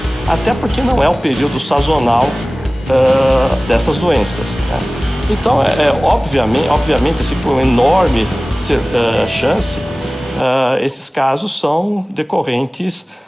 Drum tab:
RD |xxxxxxxx|xxxxxxxx|xxxxxxxx|xxxxxxxx|
HH |--------|--------|--------|--------|
SD |--oo--o-|--o---o-|--o---o-|--o---o-|
BD |oo-oo---|o---o--o|oo-o-o-o|o---o--o|

RD |xxxxxxxx|--------|
HH |--------|o-o-o-o-|
SD |--o---o-|--o---o-|
BD |oo-o-o-o|o---o---|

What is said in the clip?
até porque não é o período sazonal uh, dessas doenças. Né? Então, é, é, obviamente, obviamente, assim, com enorme uh, chance, uh, esses casos são decorrentes